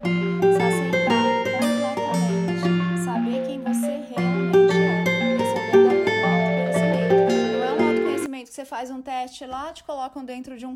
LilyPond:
<<
  \new Staff \with { instrumentName = "Steel-string acoustic guitar" } { \time 12/8 \key f \major \tempo 4. = 116 f'4 g'8 a'4 c''8 bes'4 c''8 d''4 bes'8 | a'4 f'8 f'4. r2. | f'4 g'8 a'4 c''4 bes'8 a'8 g'8 f'8 a'8~ | a'4. a'8 a'8 g'8 f'4. f'4. | }
  \new Staff \with { instrumentName = "Balafon" } { \time 12/8 \key f \major << { d''8 g'4. f'4. c''4. d''4~ | d''8 g'4. f'4. c''4. d''4~ | d''8 g'4. f'4. c''4. d''4~ | d''8 r1 r4. | } \\ { r1. | r1. | r1. | g''16 f''16 e''16 d''16 c''16 d''16 e''16 d''16 c''16 bes'16 c''16 d''16 c''16 bes'16 a'16 c''16 bes'16 a'16 g'16 a'16 g'16 f'16 e'16 d'16 | } >> }
  \new Staff \with { instrumentName = "Balafon" } { \clef bass \time 12/8 \key f \major f4 r8 f4 r8 bes4 r8 bes4 r8 | f4 r8 f4 r8 bes4 r8 bes4 r8 | f4 r8 f4 r8 bes4 r8 bes4 r8 | f4 r8 f4 r8 bes4 r8 bes4 r8 | }
>>